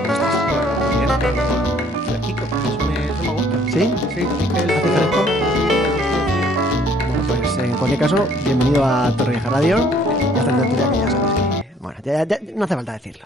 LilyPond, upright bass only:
\new Staff \with { instrumentName = "Upright bass" } { \clef bass \time 4/4 \key a \major \tempo 4 = 207 fis,4. cis,4. b,,4~ | b,,4. e,4. a,,4~ | a,,4. cis,4. gis,,4~ | gis,,4. cis,4. fis,4~ |
fis,4. cis,4. cis,4~ | cis,4. fis,4. b,,4~ | b,,4. fis,4. e,4~ | e,4. b,,4. a,,4~ |
a,,4. e,4. g,4~ | g,4. d,4. fis,4 | }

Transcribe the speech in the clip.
¿Cómo estás? Pues muy bien, eh, con fresquico y eso me, eso me gusta. ¿Sí? Sí, a mí es que el ¿Hace frío... fresco? Yo soy de, yo soy de frío. Bueno, Sí, pues en cualquier caso, bienvenido a Torrevieja Radio. Gracias. Y a esta tertulia que ya sabes que, bueno, ya, ya- no hace falta decirlo.